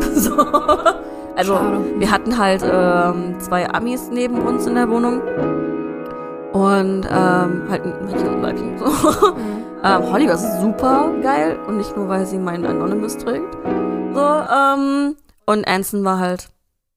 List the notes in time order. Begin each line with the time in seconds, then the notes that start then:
Already playing: E3 B3 C#4 D#4 G#4 B4
1.58 E3 B3 C#4 D#4
1.63 G#4
2.62 F#3 B3 D#4 E4
2.67 G4
2.73 G#4
4.34 F#3 B3 D#4 E4
4.39 G4
4.46 G#4
4.71 F#4
4.92 G#4
5.06 A#4
5.27 B4
5.37 D#3 B3 C#4
5.41 E3 D#4 G#4
7.10 D#3 B3 C#4 D#4
7.16 E3 B4
8.13 F#3 B3 D#4 E4
8.18 G4
8.24 G#4
9.87 F#3 B3 E4 D#5
9.92 A#4
10.22 G#5
10.44 E5
10.78 B4
10.89 E3 B3 C#4
10.93 D#4 G#4
12.62 E3 B3 C#4 D#4
12.67 G#4
13.65 F#3 B3 D#4
13.69 E4 G4
13.77 G#4